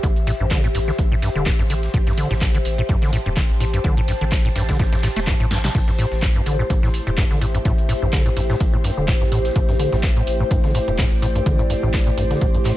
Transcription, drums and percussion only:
0.03 kick loud
0.03 closed hi-hat medium
0.03 ride medium
0.16 closed hi-hat soft
0.27 open hi-hat loud
0.27 ride medium
0.51 kick loud
0.51 snare loud
0.51 clap loud
0.51 closed hi-hat medium
0.51 ride medium
0.64 closed hi-hat soft
0.75 open hi-hat loud
0.75 ride medium
0.88 snare soft
0.98 kick loud
0.98 closed hi-hat medium
0.98 ride medium
1.22 snare soft
1.22 open hi-hat loud
1.22 ride medium
1.46 kick loud
1.46 snare loud
1.46 clap loud
1.46 closed hi-hat medium
1.46 ride medium
1.59 snare soft
1.70 open hi-hat loud
1.70 ride medium
1.83 snare soft
1.83 closed hi-hat soft
1.94 kick loud
1.94 closed hi-hat medium
1.94 ride medium
2.07 snare soft
2.07 closed hi-hat soft
2.18 open hi-hat medium
2.18 ride medium
2.31 snare medium
2.41 kick loud
2.41 snare loud
2.41 clap loud
2.41 closed hi-hat medium
2.41 ride medium
2.54 closed hi-hat soft
2.65 open hi-hat loud
2.65 ride medium
2.89 kick loud
2.89 closed hi-hat medium
2.89 ride medium
3.02 snare medium
3.13 open hi-hat loud
3.13 ride medium
3.26 ride soft
3.37 kick loud
3.37 snare loud
3.37 clap loud
3.37 closed hi-hat medium
3.37 ride medium
3.50 snare soft
3.60 open hi-hat loud
3.60 ride medium
3.73 closed hi-hat medium
3.73 ride soft
3.84 kick loud
3.84 closed hi-hat medium
3.84 ride medium
3.97 closed hi-hat soft
4.08 open hi-hat loud
4.08 ride medium
4.21 closed hi-hat soft
4.32 kick loud
4.32 snare loud
4.32 clap loud
4.32 closed hi-hat medium
4.32 ride medium
4.45 open hi-hat medium
4.56 snare loud
4.56 open hi-hat loud
4.56 ride medium
4.69 kick medium
4.69 snare loud
4.69 closed hi-hat soft
4.69 ride medium
4.79 kick loud
4.79 snare loud
4.79 closed hi-hat medium
4.79 ride medium
4.93 snare loud
4.93 closed hi-hat soft
4.93 ride medium
5.03 snare loud
5.03 clap soft
5.03 open hi-hat loud
5.03 ride medium
5.16 snare loud
5.16 closed hi-hat soft
5.16 ride medium
5.27 kick loud
5.27 snare loud
5.27 clap loud
5.27 closed hi-hat medium
5.27 ride medium
5.40 closed hi-hat soft
5.51 snare medium
5.51 open hi-hat loud
5.51 ride medium
5.64 snare medium
5.64 snare soft
5.64 closed hi-hat medium
5.75 kick loud
5.75 closed hi-hat medium
5.75 crash medium
5.75 ride medium
5.88 snare soft
5.88 closed hi-hat soft
5.99 open hi-hat loud
5.99 ride medium
6.12 snare medium
6.22 kick loud
6.22 snare loud
6.22 clap loud
6.22 closed hi-hat medium
6.22 ride medium
6.35 closed hi-hat soft
6.46 open hi-hat loud
6.46 ride medium
6.70 kick loud
6.70 closed hi-hat medium
6.70 ride medium
6.83 snare medium
6.94 open hi-hat loud
6.94 ride medium
7.07 ride soft
7.18 kick loud
7.18 snare loud
7.18 clap loud
7.18 closed hi-hat medium
7.18 ride medium
7.31 snare soft
7.41 open hi-hat loud
7.41 ride medium
7.54 closed hi-hat medium
7.54 ride soft
7.65 kick loud
7.65 closed hi-hat medium
7.65 ride medium
7.78 closed hi-hat soft
7.89 open hi-hat loud
7.89 ride medium
8.13 kick loud
8.13 snare loud
8.13 clap loud
8.13 closed hi-hat medium
8.13 ride medium
8.26 closed hi-hat medium
8.37 open hi-hat loud
8.37 ride medium
8.50 snare soft
8.60 kick loud
8.60 closed hi-hat medium
8.60 ride medium
8.84 snare soft
8.84 open hi-hat loud
8.84 ride medium
9.08 kick loud
9.08 snare loud
9.08 clap loud
9.08 closed hi-hat medium
9.08 ride medium
9.21 snare soft
9.32 open hi-hat loud
9.32 ride medium
9.45 snare soft
9.45 closed hi-hat soft
9.56 kick loud
9.56 closed hi-hat medium
9.56 ride medium
9.69 snare soft
9.69 closed hi-hat soft
9.79 open hi-hat loud
9.79 ride medium
9.93 snare medium
10.03 kick loud
10.03 snare loud
10.03 clap loud
10.03 closed hi-hat medium
10.03 ride medium
10.16 closed hi-hat soft
10.27 open hi-hat loud
10.27 ride medium
10.51 kick loud
10.51 closed hi-hat medium
10.51 ride medium
10.64 snare medium
10.75 open hi-hat loud
10.75 ride medium
10.88 ride soft
10.98 kick loud
10.98 snare loud
10.98 clap loud
10.98 closed hi-hat medium
10.98 ride medium
11.12 snare soft
11.22 open hi-hat loud
11.22 ride medium
11.35 closed hi-hat soft
11.35 ride soft
11.46 kick loud
11.46 closed hi-hat medium
11.46 ride medium
11.59 closed hi-hat soft
11.70 open hi-hat loud
11.70 ride medium
11.94 kick loud
11.94 snare loud
11.94 clap loud
11.94 closed hi-hat medium
11.94 ride medium
12.07 closed hi-hat soft
12.18 open hi-hat loud
12.18 ride medium
12.31 snare soft
12.31 closed hi-hat soft
12.41 kick loud
12.41 closed hi-hat medium
12.41 ride medium
12.55 closed hi-hat soft
12.65 snare soft
12.65 clap soft
12.65 open hi-hat loud
12.65 ride medium

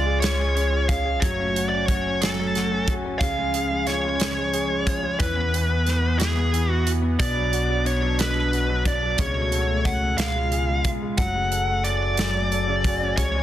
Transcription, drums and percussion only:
0.22 snare loud
0.22 closed hi-hat medium
0.57 closed hi-hat soft
0.89 kick medium
0.89 closed hi-hat medium
1.22 kick loud
1.22 closed hi-hat medium
1.56 closed hi-hat medium
1.88 kick medium
1.88 closed hi-hat soft
2.22 snare loud
2.22 closed hi-hat medium
2.55 snare soft
2.55 closed hi-hat soft
2.88 kick medium
2.88 closed hi-hat medium
3.21 kick loud
3.21 closed hi-hat medium
3.54 closed hi-hat medium
3.87 snare soft
3.87 closed hi-hat soft
4.20 snare loud
4.20 closed hi-hat medium
4.53 closed hi-hat soft
4.87 kick medium
4.87 closed hi-hat medium
5.20 kick loud
5.20 closed hi-hat medium
5.54 closed hi-hat medium
5.87 snare soft
5.87 closed hi-hat medium
6.20 snare loud
6.20 closed hi-hat medium
6.54 closed hi-hat soft
6.87 closed hi-hat medium
7.20 kick loud
7.20 closed hi-hat medium
7.53 closed hi-hat medium
7.86 closed hi-hat medium
8.19 snare loud
8.19 closed hi-hat medium
8.53 closed hi-hat soft
8.85 kick medium
8.85 closed hi-hat medium
9.18 kick loud
9.18 closed hi-hat medium
9.52 closed hi-hat medium
9.85 kick medium
9.85 closed hi-hat soft
10.18 snare loud
10.18 closed hi-hat medium
10.52 closed hi-hat soft
10.85 kick medium
10.85 closed hi-hat medium
11.18 kick loud
11.18 closed hi-hat medium
11.52 closed hi-hat medium
11.85 closed hi-hat soft
12.17 snare loud
12.17 closed hi-hat medium
12.52 closed hi-hat soft
12.84 kick medium
12.84 closed hi-hat medium
13.17 kick loud
13.17 closed hi-hat medium

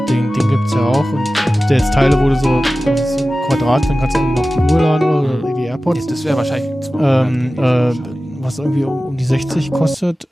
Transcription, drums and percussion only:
0.08 closed hi-hat medium
0.40 closed hi-hat medium
0.72 closed hi-hat medium
0.94 closed hi-hat medium
1.26 closed hi-hat medium
1.36 clap loud
1.36 closed hi-hat loud
1.47 closed hi-hat medium
1.54 closed hi-hat medium
1.61 closed hi-hat medium
1.79 closed hi-hat medium
2.12 closed hi-hat medium
2.44 closed hi-hat medium
2.65 clap loud
2.65 closed hi-hat medium
2.70 closed hi-hat medium
2.76 closed hi-hat medium
2.81 closed hi-hat medium
2.97 closed hi-hat medium
3.18 closed hi-hat medium
3.51 closed hi-hat medium
3.83 closed hi-hat medium
4.15 cross-stick loud
4.15 closed hi-hat medium
4.36 closed hi-hat medium
4.44 closed hi-hat medium
4.51 closed hi-hat soft
4.69 closed hi-hat medium
5.22 closed hi-hat medium
5.43 closed hi-hat medium
5.54 closed hi-hat medium
5.86 closed hi-hat medium
6.08 closed hi-hat medium
6.61 closed hi-hat medium
6.72 closed hi-hat medium
6.93 closed hi-hat medium
7.15 closed hi-hat medium
7.26 closed hi-hat medium
7.58 closed hi-hat medium
7.80 closed hi-hat medium
8.11 closed hi-hat medium
8.32 closed hi-hat medium
8.54 closed hi-hat medium
8.65 closed hi-hat medium
8.86 closed hi-hat medium
8.97 closed hi-hat medium
9.29 closed hi-hat medium
9.51 clap loud
9.51 closed hi-hat medium

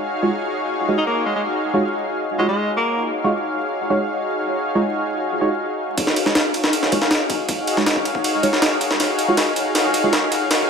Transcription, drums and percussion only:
5.98 kick loud
5.98 ride medium
6.07 snare soft
6.16 ride medium
6.26 snare soft
6.35 snare loud
6.35 ride medium
6.54 ride medium
6.64 snare soft
6.73 ride medium
6.83 snare medium
6.92 kick medium
6.92 ride medium
7.02 snare soft
7.11 snare loud
7.11 ride medium
7.30 kick medium
7.30 ride medium
7.49 kick loud
7.49 ride medium
7.67 ride medium
7.77 snare soft
7.86 snare loud
7.86 ride medium
7.96 kick medium
8.05 ride medium
8.15 kick medium
8.24 ride medium
8.43 ride medium
8.53 snare soft
8.62 snare loud
8.62 ride medium
8.81 ride medium
8.91 snare soft
9.00 snare soft
9.00 ride medium
9.19 ride medium
9.37 snare medium
9.37 ride medium
9.56 ride medium
9.75 snare medium
9.75 ride medium
9.94 ride medium
10.13 snare medium
10.13 ride medium
10.32 ride medium
10.51 snare medium
10.51 ride medium

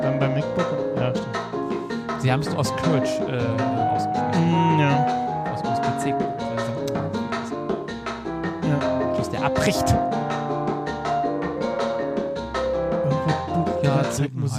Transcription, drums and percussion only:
0.02 high bongo soft
0.02 high conga soft
0.02 claves medium
0.02 maracas soft
0.21 high bongo medium
0.21 high conga medium
0.21 maracas soft
0.40 high conga soft
0.40 maracas medium
0.59 high bongo medium
0.59 high conga soft
0.59 claves medium
0.59 maracas medium
0.77 high bongo soft
0.77 high conga soft
0.77 maracas soft
0.96 high bongo soft
0.96 low bongo medium
0.96 high conga medium
0.96 maracas soft
1.15 high bongo soft
1.15 high conga medium
1.15 maracas medium
1.34 high bongo medium
1.34 high conga soft
1.34 claves medium
1.34 maracas medium
1.52 high bongo soft
1.52 high conga soft
1.52 maracas soft
1.70 high bongo medium
1.70 high conga medium
1.70 maracas soft
1.89 high conga soft
1.89 claves medium
1.89 maracas medium
2.08 high bongo medium
2.08 high conga soft
2.08 maracas medium
2.27 high bongo soft
2.27 high conga soft
2.27 maracas soft
2.46 high bongo soft
2.46 low bongo medium
2.46 high conga soft
2.46 claves medium
2.46 maracas soft
2.64 high bongo soft
2.64 high conga medium
2.64 maracas medium
2.83 high bongo medium
2.83 high conga soft
2.83 maracas medium
3.01 high bongo soft
3.01 high conga soft
3.01 claves medium
3.01 maracas soft
3.20 high bongo medium
3.20 high conga medium
3.20 maracas soft
3.39 high conga soft
3.39 maracas medium
3.58 high bongo medium
3.58 high conga soft
3.58 claves medium
3.58 maracas medium
3.76 high bongo soft
3.76 high conga soft
3.76 maracas soft
3.95 high bongo soft
3.95 low bongo medium
3.95 high conga medium
3.95 maracas soft
4.14 high bongo soft
4.14 high conga medium
4.14 maracas medium
4.33 high bongo medium
4.33 high conga soft
4.33 claves medium
4.33 maracas loud
4.51 high bongo soft
4.51 high conga soft
4.51 maracas soft
4.70 high bongo medium
4.70 high conga medium
4.70 maracas soft
4.89 high conga soft
4.89 claves medium
4.89 maracas medium
5.07 high bongo medium
5.07 high conga soft
5.07 maracas medium
5.26 high bongo soft
5.26 high conga soft
5.26 maracas soft
5.45 high bongo soft
5.45 low bongo medium
5.45 high conga soft
5.45 claves medium
5.45 maracas soft
5.64 high bongo soft
5.64 high conga medium
5.64 maracas medium
5.83 high bongo medium
5.83 high conga soft
5.83 maracas medium
6.01 high bongo soft
6.01 high conga soft
6.01 claves medium
6.01 maracas soft
6.20 high bongo medium
6.20 high conga loud
6.20 maracas soft
6.39 high conga soft
6.39 maracas medium
6.57 high bongo medium
6.57 high conga soft
6.57 claves medium
6.57 maracas medium
6.76 high bongo soft
6.76 high conga soft
6.76 maracas soft
6.95 high bongo soft
6.95 low bongo medium
6.95 high conga medium
6.95 maracas soft
7.13 high bongo soft
7.13 high conga medium
7.13 maracas medium
7.32 high bongo medium
7.32 high conga soft
7.32 claves medium
7.32 maracas medium
7.50 high bongo soft
7.50 high conga soft
7.50 maracas soft
7.69 high bongo medium
7.69 high conga loud
7.69 maracas soft
7.88 high conga soft
7.88 claves medium
7.88 maracas medium
8.06 high bongo medium
8.06 high conga soft
8.06 maracas medium
8.25 high bongo soft
8.25 high conga soft
8.25 maracas soft
8.44 high bongo soft
8.44 low bongo medium
8.44 high conga soft
8.44 claves medium
8.44 maracas soft
8.62 high bongo soft
8.62 high conga medium
8.62 maracas medium
8.81 high bongo medium
8.81 maracas medium
9.00 high bongo soft
9.00 high conga soft
9.00 claves medium
9.00 maracas soft
9.18 high bongo medium
9.18 high conga medium
9.18 maracas soft
9.37 high conga soft
9.37 maracas medium
9.55 high bongo medium
9.55 high conga soft
9.55 claves medium
9.55 maracas medium
9.75 high bongo soft
9.75 high conga soft
9.75 maracas soft
9.93 high bongo soft
9.93 low bongo medium
9.93 high conga medium
9.93 maracas soft
10.11 high bongo soft
10.11 high conga medium
10.11 maracas medium
10.30 high bongo medium
10.30 high conga soft
10.30 claves medium
10.30 maracas medium
10.49 high bongo soft
10.49 high conga soft
10.49 maracas soft
10.67 high bongo medium
10.67 high conga loud
10.67 maracas soft
10.86 high conga soft
10.86 claves medium
10.86 maracas medium
11.05 high bongo medium
11.05 high conga soft
11.05 maracas medium
11.24 high bongo soft
11.24 high conga soft
11.24 maracas soft
11.42 high bongo soft
11.42 low bongo medium
11.42 high conga soft
11.42 claves medium
11.42 maracas soft
11.61 high bongo soft
11.61 high conga medium
11.61 maracas medium
11.79 high bongo medium
11.79 high conga soft
11.79 maracas loud
11.99 high bongo soft
11.99 high conga soft
11.99 claves medium
11.99 maracas soft
12.17 high bongo medium
12.17 high conga medium
12.17 maracas soft
12.35 high conga soft
12.35 maracas medium
12.54 high bongo medium
12.54 high conga soft
12.54 claves medium
12.54 maracas medium
12.73 high bongo soft
12.73 high conga soft
12.73 maracas soft
12.92 high bongo soft
12.92 low bongo medium
12.92 high conga medium
12.92 maracas soft
13.10 high bongo soft
13.10 high conga medium
13.10 maracas medium
13.28 high bongo medium
13.28 high conga soft
13.28 claves medium
13.28 maracas loud
13.48 high bongo soft
13.48 high conga soft
13.48 maracas soft
13.66 high bongo medium
13.66 high conga loud
13.66 maracas soft
13.85 high conga soft
13.85 claves medium
13.85 maracas medium
14.03 high bongo medium
14.03 high conga soft
14.03 maracas medium

